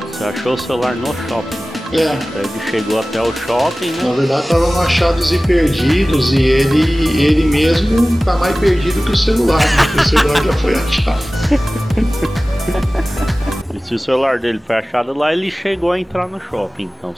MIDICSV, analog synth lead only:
0, 0, Header, 1, 2, 480
1, 0, Start_track
1, 0, Tempo, 461538
1, 858, Time_signature, 4, 2, 24, 8
1, 14167, End_track
2, 0, Start_track
2, 0, Title_t, "Analog synth lead"
2, 0, Program_c, 0, 81
2, 0, Note_on_c, 0, 88, 85
2, 109, Note_off_c, 0, 88, 0
2, 138, Note_on_c, 0, 90, 105
2, 469, Note_off_c, 0, 90, 0
2, 496, Note_on_c, 0, 88, 85
2, 778, Note_off_c, 0, 88, 0
2, 856, Note_on_c, 0, 88, 89
2, 1188, Note_off_c, 0, 88, 0
2, 1217, Note_on_c, 0, 88, 94
2, 1549, Note_off_c, 0, 88, 0
2, 1577, Note_on_c, 0, 86, 86
2, 1788, Note_off_c, 0, 86, 0
2, 1817, Note_on_c, 0, 88, 94
2, 2148, Note_off_c, 0, 88, 0
2, 2178, Note_on_c, 0, 88, 96
2, 2509, Note_off_c, 0, 88, 0
2, 2537, Note_on_c, 0, 86, 85
2, 2748, Note_off_c, 0, 86, 0
2, 2777, Note_on_c, 0, 88, 97
2, 3108, Note_off_c, 0, 88, 0
2, 3136, Note_on_c, 0, 88, 98
2, 3238, Note_off_c, 0, 88, 0
2, 3257, Note_on_c, 0, 88, 99
2, 3589, Note_off_c, 0, 88, 0
2, 3616, Note_on_c, 0, 88, 103
2, 3718, Note_off_c, 0, 88, 0
2, 3737, Note_on_c, 0, 88, 98
2, 3958, Note_off_c, 0, 88, 0
2, 3977, Note_on_c, 0, 88, 93
2, 4198, Note_off_c, 0, 88, 0
2, 4697, Note_on_c, 0, 88, 99
2, 5028, Note_off_c, 0, 88, 0
2, 5057, Note_on_c, 0, 88, 101
2, 5388, Note_off_c, 0, 88, 0
2, 5418, Note_on_c, 0, 86, 92
2, 5629, Note_off_c, 0, 86, 0
2, 5657, Note_on_c, 0, 88, 87
2, 5869, Note_off_c, 0, 88, 0
2, 6017, Note_on_c, 0, 90, 102
2, 6228, Note_off_c, 0, 90, 0
2, 6257, Note_on_c, 0, 86, 101
2, 6538, Note_off_c, 0, 86, 0
2, 6617, Note_on_c, 0, 88, 99
2, 6949, Note_off_c, 0, 88, 0
2, 6978, Note_on_c, 0, 88, 106
2, 7309, Note_off_c, 0, 88, 0
2, 7337, Note_on_c, 0, 86, 88
2, 7549, Note_off_c, 0, 86, 0
2, 7577, Note_on_c, 0, 88, 86
2, 7789, Note_off_c, 0, 88, 0
2, 7938, Note_on_c, 0, 90, 98
2, 8149, Note_off_c, 0, 90, 0
2, 8178, Note_on_c, 0, 86, 97
2, 8459, Note_off_c, 0, 86, 0
2, 8538, Note_on_c, 0, 88, 96
2, 8869, Note_off_c, 0, 88, 0
2, 8898, Note_on_c, 0, 88, 102
2, 9229, Note_off_c, 0, 88, 0
2, 9257, Note_on_c, 0, 86, 92
2, 9469, Note_off_c, 0, 86, 0
2, 9499, Note_on_c, 0, 88, 89
2, 9709, Note_off_c, 0, 88, 0
2, 9858, Note_on_c, 0, 90, 103
2, 10069, Note_off_c, 0, 90, 0
2, 10098, Note_on_c, 0, 86, 98
2, 10379, Note_off_c, 0, 86, 0
2, 10458, Note_on_c, 0, 88, 99
2, 10789, Note_off_c, 0, 88, 0
2, 10818, Note_on_c, 0, 88, 104
2, 11149, Note_off_c, 0, 88, 0
2, 11178, Note_on_c, 0, 86, 87
2, 11389, Note_off_c, 0, 86, 0
2, 11418, Note_on_c, 0, 88, 89
2, 11629, Note_off_c, 0, 88, 0
2, 11779, Note_on_c, 0, 90, 103
2, 11989, Note_off_c, 0, 90, 0
2, 12019, Note_on_c, 0, 86, 98
2, 12299, Note_off_c, 0, 86, 0
2, 12379, Note_on_c, 0, 86, 98
2, 12709, Note_off_c, 0, 86, 0
2, 12738, Note_on_c, 0, 86, 101
2, 13069, Note_off_c, 0, 86, 0
2, 13098, Note_on_c, 0, 86, 91
2, 13309, Note_off_c, 0, 86, 0
2, 13339, Note_on_c, 0, 86, 91
2, 13549, Note_off_c, 0, 86, 0
2, 13698, Note_on_c, 0, 88, 103
2, 13909, Note_off_c, 0, 88, 0
2, 13938, Note_on_c, 0, 86, 98
2, 14167, Note_off_c, 0, 86, 0
2, 14167, End_track
0, 0, End_of_file